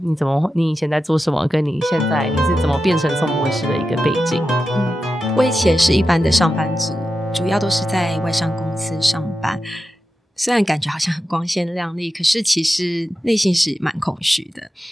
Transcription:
1.81 1.98 B4 medium
1.97 2.35 A2 medium
1.97 2.34 A3 medium
1.97 2.17 B4 medium
2.15 2.33 A4 soft
2.15 2.33 B4 soft
2.15 2.33 C5 soft
2.20 2.37 A4 medium
2.34 2.46 E2 medium
2.34 2.64 A4 soft
2.34 2.64 B4 soft
2.34 2.64 C5 soft
2.34 2.53 C5 medium
2.50 2.75 E2 medium
2.50 2.87 E3 medium
2.57 2.72 B4 medium
2.70 2.87 A4 soft
2.70 2.91 A4 medium
2.70 2.88 B4 soft
2.70 2.87 C5 soft
2.88 3.00 A2 medium
2.88 3.02 A4 soft
2.88 3.03 B4 soft
2.88 3.03 C5 soft
2.88 3.08 C5 medium
3.06 3.44 D3 medium
3.06 3.42 D3 medium
3.06 3.25 B4 medium
3.26 3.42 C4 soft
3.26 3.42 D4 soft
3.26 3.42 F4 soft
3.26 3.44 A4 medium
3.43 3.54 A2 medium
3.43 3.72 C4 soft
3.43 3.72 D4 soft
3.43 3.62 E4 medium
3.43 3.72 F4 soft
3.59 3.83 A2 medium
3.59 3.96 A3 soft
3.63 3.99 F4 medium
3.78 3.95 C4 soft
3.78 3.95 D4 soft
3.78 3.96 F4 soft
3.94 4.06 B2 medium
3.94 4.10 C4 soft
3.94 4.10 D4 soft
3.94 4.11 F4 soft
3.94 4.13 C5 medium
4.14 4.49 E3 medium
4.14 4.31 B4 medium
4.31 4.47 B3 soft
4.31 4.48 E4 soft
4.31 4.48 G#4 soft
4.31 4.36 A4 medium
4.48 4.60 B2 medium
4.48 4.78 B3 soft
4.48 4.78 E4 soft
4.48 4.78 G#4 soft
4.48 4.59 C5 medium
4.60 4.66 C5 medium
4.65 5.02 B2 soft
4.65 4.90 B2 medium
4.65 5.01 B4 medium
4.86 5.01 B3 soft
4.86 5.02 E4 soft
4.86 5.02 G#4 medium
5.02 5.14 B2 medium
5.02 5.18 B3 soft
5.02 5.18 E4 soft
5.02 5.20 G#4 medium
5.02 5.18 G#4 soft
5.21 5.62 A2 medium
5.21 5.40 A3 medium
5.21 5.28 A4 medium
5.29 5.36 A4 medium
5.37 5.44 A4 medium
5.37 5.58 A4 soft
5.37 5.59 B4 soft
5.37 5.60 C5 soft
5.46 5.52 A4 medium
5.53 5.60 A4 medium
5.60 5.73 E2 medium
5.60 5.93 A4 soft
5.60 5.69 A4 medium
5.60 5.94 B4 soft
5.60 5.94 C5 soft
5.70 5.78 A4 medium
5.78 6.07 E2 medium
5.78 6.20 E3 medium
5.78 5.88 A4 soft
6.00 6.19 A4 soft
6.00 6.20 B4 soft
6.00 6.20 C5 soft
6.20 6.35 E2 medium
6.20 6.38 A4 soft
6.20 6.39 B4 soft
6.20 6.39 C5 soft
6.31 9.74 A2 medium
6.35 9.79 E3 soft
6.40 9.71 A2 medium
6.40 9.84 C4 soft
6.44 9.88 B4 soft
6.49 9.93 E5 soft
6.55 9.98 A5 soft

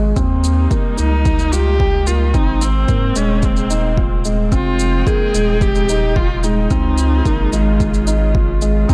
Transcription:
0.00 0.14 G#1 medium
0.00 0.14 C#3 medium
0.00 0.12 F3 medium
0.00 0.13 G#3 medium
0.00 0.15 G#3 medium
0.16 0.68 D#2 medium
0.16 2.33 G3 medium
0.16 2.32 A#3 medium
0.16 0.65 C4 medium
0.16 2.32 D#4 medium
0.16 kick medium
0.16 shaker soft
0.44 shaker medium
0.71 0.95 A#3 medium
0.71 kick medium
0.71 shaker soft
0.98 2.36 C#2 medium
0.98 1.46 A#3 medium
0.98 1.54 D#4 medium
0.98 shaker medium
1.25 kick loud
1.25 shaker soft
1.39 shaker soft
1.52 1.77 F4 medium
1.52 2.08 G4 loud
1.52 shaker medium
1.80 2.04 G4 medium
1.80 kick medium
2.07 2.31 A#3 medium
2.07 2.36 F4 medium
2.07 shaker medium
2.34 2.85 G#1 medium
2.34 4.51 G#3 medium
2.34 4.51 A#3 medium
2.34 2.83 C4 medium
2.34 4.50 C4 medium
2.34 2.63 D#4 medium
2.34 kick medium
2.34 shaker soft
2.61 3.18 C4 medium
2.61 shaker medium
2.88 3.12 G#2 medium
2.88 3.13 A#3 medium
2.88 kick medium
2.88 shaker soft
3.16 4.49 D#1 medium
3.16 3.65 G#3 medium
3.16 3.46 C#4 medium
3.16 shaker medium
3.42 3.99 C4 medium
3.42 kick medium
3.42 shaker soft
3.56 shaker soft
3.70 3.95 D#4 medium
3.70 shaker medium
3.97 4.22 F4 medium
3.97 kick medium
4.25 4.50 G#3 medium
4.25 shaker medium
4.51 5.03 F1 medium
4.51 6.68 F3 medium
4.51 6.68 G#3 medium
4.51 6.68 C4 medium
4.51 5.01 C4 medium
4.51 6.68 D#4 medium
4.51 5.08 F4 medium
4.51 6.68 G5 medium
4.51 kick medium
4.51 shaker soft
4.79 shaker medium
5.06 5.31 A#3 medium
5.06 5.63 G#4 medium
5.06 kick medium
5.06 shaker soft
5.35 6.67 D#1 medium
5.35 5.83 G#3 medium
5.35 shaker medium
5.61 6.18 G4 medium
5.61 kick medium
5.61 shaker soft
5.75 shaker soft
5.89 6.14 D#4 medium
5.89 shaker medium
6.16 6.45 F4 medium
6.16 6.41 F4 medium
6.16 kick medium
6.44 6.68 G#3 medium
6.44 8.07 D#4 medium
6.44 shaker medium
6.70 7.22 C#2 medium
6.70 8.86 C#3 medium
6.70 8.86 G#3 medium
6.70 7.19 C4 medium
6.70 8.86 F4 medium
6.70 kick medium
6.70 shaker soft
6.98 shaker medium
7.25 7.48 G#1 medium
7.25 7.50 A#3 medium
7.25 kick medium
7.25 shaker soft
7.53 8.86 G#1 medium
7.53 8.01 G#3 medium
7.53 shaker medium
7.80 kick medium
7.80 shaker soft
7.94 shaker soft
8.07 8.31 D#4 medium
8.07 shaker medium
8.35 8.59 F4 medium
8.35 kick medium
8.62 8.86 G#3 medium
8.62 shaker medium
8.89 8.93 D#2 medium
8.89 8.93 G3 medium
8.89 8.93 A#3 medium
8.89 8.93 C4 medium
8.89 8.93 D#4 medium
8.89 kick medium
8.89 shaker soft

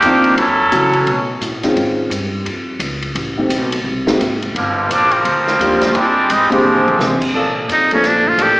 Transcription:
0.00 0.37 F2 loud
0.00 0.35 D#3 medium
0.00 0.39 D#3 medium
0.00 0.35 A#3 medium
0.00 0.39 A#3 medium
0.00 0.35 D4 medium
0.00 0.35 G4 loud
0.00 hi-hat pedal medium
0.00 ride medium
0.04 0.39 C4 medium
0.04 0.39 D4 medium
0.04 0.39 F4 medium
0.24 ride soft
0.38 0.71 F#2 medium
0.38 1.39 F#3 medium
0.38 1.39 C#4 medium
0.38 1.04 E4 medium
0.38 1.39 A4 loud
0.38 ride medium
0.72 1.06 C#3 medium
0.72 1.07 E3 medium
0.72 1.07 F#3 soft
0.72 1.07 A3 soft
0.72 1.08 C#4 soft
0.72 1.08 F#4 medium
0.72 hi-hat pedal medium
0.72 ride medium
0.93 ride soft
1.07 1.40 B2 medium
1.07 ride medium
1.41 1.75 A2 medium
1.41 hi-hat pedal medium
1.41 ride medium
1.63 2.10 D#3 medium
1.63 2.10 G#3 medium
1.63 2.10 C4 medium
1.63 2.10 C#4 medium
1.63 2.10 F4 medium
1.63 snare soft
1.63 ride soft
1.75 2.09 G#2 medium
1.75 ride medium
2.10 2.45 G2 medium
2.10 hi-hat pedal medium
2.10 ride medium
2.45 2.79 F2 medium
2.45 ride medium
2.79 3.14 C#2 medium
2.79 hi-hat pedal medium
2.79 ride medium
3.02 ride soft
3.15 3.49 A1 medium
3.15 ride medium
3.37 3.50 D#3 medium
3.37 3.50 G3 medium
3.37 3.50 A3 medium
3.37 3.50 C4 medium
3.37 3.51 G4 medium
3.49 3.83 B1 medium
3.49 hi-hat pedal medium
3.49 ride medium
3.72 ride medium
3.84 4.18 C2 medium
4.07 4.19 D#3 medium
4.07 4.19 G#3 medium
4.07 4.20 A#3 medium
4.07 4.19 C4 medium
4.07 4.20 F#4 medium
4.07 snare medium
4.19 4.54 G#1 medium
4.19 hi-hat pedal medium
4.19 ride medium
4.42 ride soft
4.55 4.88 G1 medium
4.55 4.88 D3 medium
4.55 4.88 F3 medium
4.55 4.88 G3 medium
4.55 4.88 A#3 medium
4.55 ride medium
4.89 5.23 A#1 medium
4.89 5.11 F3 medium
4.89 5.11 G3 medium
4.89 5.11 A#3 medium
4.89 5.13 D4 medium
4.89 hi-hat pedal medium
4.89 ride medium
5.11 5.95 F3 medium
5.11 5.94 G3 medium
5.11 5.95 A#3 medium
5.11 5.94 C4 medium
5.11 ride soft
5.25 5.59 D2 medium
5.25 ride medium
5.47 snare soft
5.59 5.93 D#2 loud
5.59 5.95 F3 medium
5.59 5.95 G3 medium
5.59 5.95 A#3 medium
5.59 5.96 D4 medium
5.59 5.95 G4 medium
5.59 hi-hat pedal medium
5.59 ride medium
5.81 snare soft
5.81 ride medium
5.95 6.28 F2 medium
5.95 6.30 G3 medium
5.95 6.30 G#3 medium
5.95 6.30 C4 medium
5.95 6.30 D4 loud
5.95 ride medium
6.30 6.50 G#2 medium
6.30 6.52 G3 medium
6.30 6.52 G#3 medium
6.30 6.51 C4 medium
6.30 6.53 D#4 loud
6.30 hi-hat pedal medium
6.30 ride medium
6.50 6.96 D3 medium
6.50 7.17 F3 medium
6.50 6.96 G#3 medium
6.50 7.18 G#3 medium
6.50 6.96 A#3 medium
6.50 6.96 C4 medium
6.50 7.17 C4 medium
6.50 7.18 D4 medium
6.50 6.96 G4 medium
6.50 muted upright bass stroke soft
6.50 ride soft
6.64 6.98 A#2 medium
6.64 high tom medium
6.77 high tom medium
6.88 high tom medium
6.99 7.33 C3 medium
6.99 snare medium
6.99 hi-hat pedal medium
7.21 kick medium
7.21 crash medium
7.34 7.68 A#2 medium
7.34 7.86 F3 medium
7.34 7.86 A#3 medium
7.34 7.86 D4 medium
7.34 7.86 A4 medium
7.68 8.02 F2 medium
7.68 7.91 D#4 medium
7.68 hi-hat pedal soft
7.68 ride medium
7.91 8.36 F3 medium
7.91 8.36 A3 medium
7.91 8.37 A#3 medium
7.91 8.08 C#4 medium
7.91 8.37 D4 medium
7.91 8.37 A4 medium
7.91 ride soft
8.04 8.37 A#1 medium
8.04 8.30 D4 medium
8.04 snare soft
8.04 ride medium
8.25 8.44 F4 medium
8.25 kick medium
8.38 8.60 A1 medium
8.38 8.60 F3 medium
8.38 8.60 A#3 medium
8.38 8.60 D4 medium
8.38 8.60 A4 medium
8.38 hi-hat pedal medium
8.38 ride medium
8.42 8.60 G4 medium

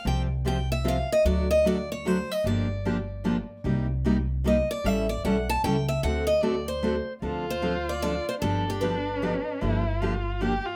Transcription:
0.05 1.01 C2 medium
0.05 0.26 C3 medium
0.05 0.26 F3 medium
0.05 0.27 C4 medium
0.05 0.27 F4 medium
0.05 0.27 G4 medium
0.05 0.22 G5 medium
0.45 0.56 C3 medium
0.45 0.56 F3 medium
0.45 0.57 C4 medium
0.45 0.57 F4 medium
0.45 0.57 G4 medium
0.45 0.70 G5 medium
0.72 0.85 E5 loud
0.84 0.96 C3 loud
0.84 0.96 F3 medium
0.84 0.96 C4 loud
0.84 0.96 F4 loud
0.84 0.96 G4 medium
0.88 1.11 F5 loud
1.12 1.25 D#5 loud
1.25 2.21 D2 medium
1.25 1.46 D3 medium
1.25 1.46 F#3 medium
1.25 1.46 A3 medium
1.25 1.47 D4 medium
1.25 1.47 F#4 medium
1.25 1.49 D5 medium
1.51 1.65 D#5 loud
1.65 1.76 D3 medium
1.65 1.76 F#3 medium
1.65 1.76 A3 medium
1.65 1.77 D4 medium
1.65 1.77 F#4 medium
1.65 1.90 D5 medium
1.92 2.07 C#5 medium
2.05 2.16 D3 medium
2.05 2.17 F#3 medium
2.05 2.16 A3 medium
2.05 2.17 D4 medium
2.05 2.17 F#4 medium
2.05 2.31 C5 medium
2.31 2.45 D#5 loud
2.44 3.40 G1 medium
2.44 2.66 D3 medium
2.44 2.66 F3 medium
2.44 2.66 A#3 medium
2.44 2.67 D4 medium
2.44 2.67 G4 medium
2.44 3.62 D5 medium
2.85 2.96 D3 medium
2.85 2.96 F3 medium
2.85 2.96 A#3 medium
2.85 2.97 D4 medium
2.85 2.97 G4 medium
3.24 3.36 D3 medium
3.24 3.36 F3 medium
3.24 3.36 A#3 loud
3.24 3.36 D4 medium
3.24 3.36 G4 loud
3.64 4.60 C2 medium
3.64 3.86 C3 medium
3.64 3.86 G3 medium
3.64 3.86 A#3 medium
3.64 3.86 D#4 medium
3.64 3.86 G4 medium
4.05 4.16 C3 medium
4.05 4.16 G3 medium
4.05 4.16 A#3 loud
4.05 4.16 D#4 loud
4.05 4.16 G4 medium
4.44 4.55 C3 medium
4.44 4.56 G3 medium
4.44 4.56 A#3 medium
4.44 4.56 D#4 loud
4.44 4.56 G4 loud
4.44 4.70 D#5 medium
4.71 4.86 D5 loud
4.84 5.16 A1 medium
4.84 5.05 E3 medium
4.84 5.05 G3 medium
4.84 5.06 C#4 medium
4.84 5.06 E4 medium
4.84 5.06 A4 medium
4.84 5.09 E5 loud
5.09 5.24 D5 loud
5.24 5.58 B1 medium
5.24 5.35 E3 medium
5.24 5.36 G3 medium
5.24 5.36 C#4 loud
5.24 5.36 E4 loud
5.24 5.36 A4 medium
5.24 5.48 F#5 medium
5.49 5.64 A5 loud
5.64 5.98 C#2 medium
5.64 5.75 E3 medium
5.64 5.76 G3 medium
5.64 5.76 C#4 medium
5.64 5.76 E4 loud
5.64 5.76 A4 loud
5.64 5.88 G5 loud
5.88 6.03 E5 loud
6.03 6.99 D2 medium
6.03 6.25 D3 medium
6.03 6.25 A3 medium
6.03 6.25 C4 medium
6.03 6.25 F#4 medium
6.03 6.25 A4 medium
6.03 6.26 F#5 medium
6.27 6.42 D#5 loud
6.42 6.54 D3 medium
6.42 6.54 A3 loud
6.42 6.54 C4 medium
6.42 6.54 F#4 loud
6.42 6.54 A4 loud
6.42 6.67 D5 medium
6.68 7.12 C5 loud
6.83 6.94 D3 medium
6.83 6.94 A3 loud
6.83 6.95 C4 loud
6.83 6.95 F#4 medium
6.83 6.95 A4 loud
7.22 8.18 D2 medium
7.22 7.44 D3 medium
7.22 7.44 F3 medium
7.22 7.44 C4 medium
7.22 7.44 D4 medium
7.22 8.38 F4 medium
7.22 7.44 A4 medium
7.50 7.91 C5 medium
7.62 7.74 D3 medium
7.62 7.74 F3 medium
7.62 7.74 C4 medium
7.62 7.74 D4 medium
7.62 7.74 A4 medium
7.89 8.01 D5 medium
8.02 8.14 D3 medium
8.02 8.14 F3 medium
8.02 8.14 C4 medium
8.02 8.14 D4 medium
8.02 8.14 A4 medium
8.02 8.25 D5 medium
8.29 8.34 C5 medium
8.41 9.38 G1 medium
8.41 8.63 D3 medium
8.41 8.64 F3 medium
8.41 8.64 B3 medium
8.41 9.62 D4 medium
8.41 8.64 D4 medium
8.41 8.64 G4 medium
8.41 8.69 A4 medium
8.70 8.83 G4 medium
8.81 8.93 D3 medium
8.81 8.93 F3 medium
8.81 8.94 B3 medium
8.81 8.94 D4 medium
8.81 8.94 G4 medium
8.81 9.42 B4 medium
9.22 9.33 D3 medium
9.22 9.33 F3 medium
9.22 9.34 B3 medium
9.22 9.34 D4 medium
9.22 9.34 G4 medium
9.61 10.58 G1 medium
9.61 9.83 D3 medium
9.61 9.83 F3 medium
9.61 9.83 A#3 medium
9.61 9.83 D4 medium
9.61 10.02 E4 medium
9.61 9.83 G4 medium
10.01 10.13 D3 medium
10.01 10.13 F3 medium
10.01 10.13 A#3 medium
10.01 10.13 D4 medium
10.01 10.43 F4 medium
10.01 10.14 G4 medium
10.41 10.52 D3 medium
10.41 10.52 F3 medium
10.41 10.53 A#3 medium
10.41 10.53 D4 medium
10.41 10.67 G4 medium
10.41 10.53 G4 medium
10.66 10.75 F4 medium

